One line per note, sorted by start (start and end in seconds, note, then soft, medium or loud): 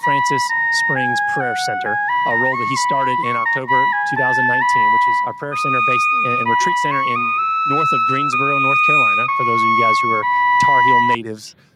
0.03 0.48 B5 medium
0.49 0.94 A#5 medium
0.96 1.42 G#5 medium
1.41 1.85 F#5 medium
1.86 2.11 G#5 medium
2.09 2.32 B5 medium
2.31 2.55 A#5 medium
2.53 2.78 C#6 medium
2.77 3.25 B5 medium
3.23 3.45 C#6 medium
3.45 3.56 A#5 medium
3.69 3.94 B5 medium
3.93 4.16 G#5 medium
4.16 4.63 A5 medium
4.61 5.27 B5 medium
5.53 6.41 D#6 loud
6.45 6.93 B5 medium
6.91 7.18 C#6 medium
7.16 7.40 D#6 medium
7.38 8.32 E6 loud
8.33 9.27 D#6 loud
9.28 10.20 C#6 loud
10.23 11.15 B5 loud